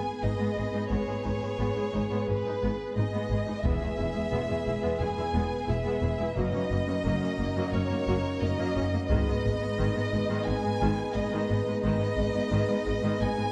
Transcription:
Already playing: B3 G#4 B4 G#5
0.22 G#1 G#2 G#3 D#4 D#5
0.38 G#2 G#3 B3
0.56 G#1 G#2 G#3 G#4
0.73 G#2 G#3 D#4
0.89 G#1 G#2 G#3 B3 C#5
1.07 G#2 G#3 G#4
1.24 G#1 G#2 G#3 D#4
1.42 G#2 G#3 G#4
1.58 G#1 G#2 G#3 B3
1.75 G#2 G#3 G#4
1.92 G#1 G#2 G#3 D#4
2.10 G#2 G#3 B3
2.27 G#1 G#2 G#3 G#4 B4
2.45 G#2 G#3 D#4
2.62 G#1 G#2 G#3 B3
2.96 G#1 G#2 G#3 D#4 D#5
3.13 G#2 G#3 B3
3.30 G#1 G#2 G#3 G#4
3.47 G#2 G#3 D#4
3.64 E1 E2 G#3 B3 G#4 B4 E5, taiko
3.80 E2 G#3 G#4
3.97 E1 E2 G#3 E4
4.15 E2 G#3 G#4
4.32 E1 E2 G#3 B3
4.50 E2 G#3 G#4
4.67 E1 E2 G#3 E4
4.82 E2 G#3 B3
5.00 E1 E2 G#3 G#4 G#5
5.17 E2 G#3 E4
5.33 E1 E2 G#3 B3
5.67 E1 E2 G#3 E4 E5
5.85 E2 G#3 B3
6.02 E1 E2 G#3 G#4
6.19 E2 G#3 E4
6.36 F#1 F#2 F#3 A#3 C#4 D#4 F#4 D#5
6.53 F#2 A#3 C#4
6.70 F#1 F#2 A#3
6.87 F#2 A#3 C#4
7.04 F#1 F#2 F#3 A#3 A#4
7.20 F#2 A#3 C#4
7.39 F#1 F#2 A#3
7.55 F#2 F#3 A#3
7.73 F#1 F#2 A#3 C#4 C#5
7.90 F#2 A#3
8.07 F#1 F#2 F#3 A#3
8.41 F#1 F#2 A#3 D#5
8.58 F#2 F#3 A#3
8.76 F#1 F#2 A#3 C#4
8.93 F#2 A#3
9.08 G#1 G#2 D#3 G#3 B3 D#4 G#4 B4 D#5, taiko
9.27 G#2 G#3 B3
9.44 G#1 G#2 G#3
9.61 G#2 G#3 B3
9.79 G#1 G#2 D#3 G#3
9.95 G#2 G#3 B3
10.12 G#1 G#2 G#3
10.30 G#2 D#3 G#3
10.46 G#1 G#2 G#3 B3 G#5
10.63 G#2 G#3
10.81 G#1 G#2 D#3 G#3
11.15 G#1 G#2 G#3 D#5
11.32 G#2 D#3 G#3
11.49 G#1 G#2 G#3 B3
11.67 G#2 G#3
11.84 G#1 G#2 D#3 G#3 D#5
12.00 G#2 G#3 B3
12.17 G#1 G#2 G#3
12.35 G#2 G#3 B3
12.52 G#1 G#2 D#3 G#3
12.68 G#2 G#3 B3
12.86 G#1 G#2 G#3
13.03 G#2 D#3 G#3
13.20 G#1 G#2 G#3 B3 G#5
13.38 G#2 G#3

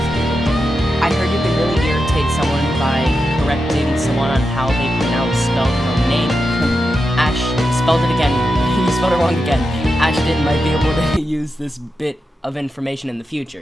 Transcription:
Already playing: D#2 D#3 G3 A#3 D#4 A#4 G5
0.14 D#1 G3 A#3, open hi-hat
0.46 C2 D#3 D#4 D#5, kick, open hi-hat
0.79 D#1 G3 A#3, kick, open hi-hat
1.11 D#1 D#3 D#4 D5, snare, open hi-hat
1.44 A#1 G3, open hi-hat
1.76 D#1 D#2 C5, kick, open hi-hat
2.09 D#1 D#3, kick, open hi-hat
2.41 D#1 G3 A#3 A#4, snare, open hi-hat
2.74 D#1 G3 A#3, open hi-hat
3.05 C2 D#3 D#4 A4, kick, open hi-hat
3.38 D#1 G3 A#3, kick, open hi-hat
3.70 D#1 D#3 D#4, snare, open hi-hat
4.03 A#1 G3, open hi-hat
4.35 A#1 A#2 D5 F5 C6, kick, open hi-hat
4.68 A#1 F3 A4, kick, open hi-hat
5.00 A#1 A#3 C4 A#4, snare, open hi-hat
5.32 A#1 A#3 C4, open hi-hat
5.65 G1 F3 F4 D5, kick, open hi-hat
5.97 A#1 A#3 C4, kick, open hi-hat
6.30 A#1 F3 F4 F5, snare, open hi-hat
6.62 F2 A#3, open hi-hat
6.92 B1 B2 D#4 B4 D#5 F#5, kick, open hi-hat
7.26 B1 F#3, kick, open hi-hat
7.58 B1 B3 D#4 B4, snare, open hi-hat
7.90 B1 B3 D#4, open hi-hat
8.22 G#1 F#3 F#4 B4, kick, open hi-hat
8.55 B1 B3 D#4, kick, open hi-hat
8.88 B1 F#3 F#4, snare, open hi-hat
9.20 F#2 B3, open hi-hat
9.51 D#1 D#2 A#3 G5, kick, open hi-hat
9.83 D#1 D#3 A4, kick, open hi-hat
10.16 D#1 G3 A#3 A#4, snare, open hi-hat
10.48 D#1 G3 A#3, open hi-hat
10.80 C2 D#3 D#4 D#5, kick, open hi-hat
11.13 D#1, open hi-hat

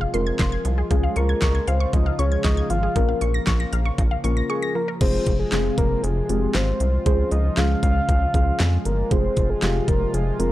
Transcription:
Already playing: C3 F3 G#3 F4 G#4
0.01 F5
0.14 F1 G#3 C4 F4 A#4 C6, closed hi-hat
0.27 G#6
0.39 F1 C6, kick, snare, clap, closed hi-hat
0.52 G#6
0.65 C2 F3, closed hi-hat
0.78 G#4
0.91 C#2 C#3 F3 G#3 C#4 F4 G#4, kick, closed hi-hat
1.03 F5
1.16 C#2 A#4 C#6, closed hi-hat
1.29 G#6
1.42 C#2 C#6, kick, snare, clap, closed hi-hat
1.55 G#6
1.68 C#2 C5 F5, closed hi-hat
1.80 C#6
1.93 C#2 F3 D#5, kick, closed hi-hat
2.06 F5
2.19 C#2 G#3 C#4 F4 G#4 C#5 C#6, closed hi-hat
2.32 G#6
2.44 C#2 D#5 C#6, kick, snare, clap, closed hi-hat
2.57 G#6
2.70 G#1 F3 F5, closed hi-hat
2.83 G#4
2.96 A#1 F3 A#3 C#4 F4 A#4, kick, closed hi-hat
3.09 F5
3.21 A#1 C#6, closed hi-hat
3.34 A#6
3.47 A#1 C#6, kick, snare, clap, closed hi-hat
3.60 A#6
3.73 A#1 F5, closed hi-hat
3.86 C#6
3.98 A#1 F3, kick, closed hi-hat
4.11 F5
4.24 A#1 A#3 C#4 F4 A#4 C#6, closed hi-hat
4.37 A#6
4.50 G#4 C#6
4.63 A#6
4.75 F3 A#4
4.88 A#4
5.01 F1 C3 F3 G#3 C4 F4 G#4 C5, kick, closed hi-hat, crash
5.26 F1, kick, closed hi-hat
5.39 G#4
5.52 F1 G#3 C4 F4 G#4, snare, clap, closed hi-hat
5.78 F1 A#4, kick, closed hi-hat
6.04 F1 G#4, closed hi-hat
6.29 F1 G#3 C4 F4 G4, closed hi-hat
6.55 G#1 C5, snare, clap, closed hi-hat
6.80 C2, closed hi-hat
7.06 C#2 C#3 F3 G#3 C#4 F4 G#4 C5, kick, closed hi-hat
7.31 C#2 D#5, closed hi-hat
7.57 C#2 G#3 C#4 F4 G#4 F5, snare, clap, closed hi-hat
7.83 C#2 F5, kick, closed hi-hat
8.09 C#2, kick, closed hi-hat
8.34 C#2 G#3 C#4 F4 G#4, kick, closed hi-hat
8.60 F2 G#4, snare, clap, closed hi-hat
8.85 G1 A#4, closed hi-hat
9.11 F1 C3 F3 G#3 C4 F4 G#4 C5, kick, closed hi-hat
9.37 F1, kick, closed hi-hat
9.50 G#4
9.62 F1 G#3 C4 F4 G4, snare, clap, closed hi-hat
9.88 F1 A#4, kick, closed hi-hat
10.14 F1 G#4, closed hi-hat
10.39 F1 G#3 C4 F4 G#4 A#4, closed hi-hat

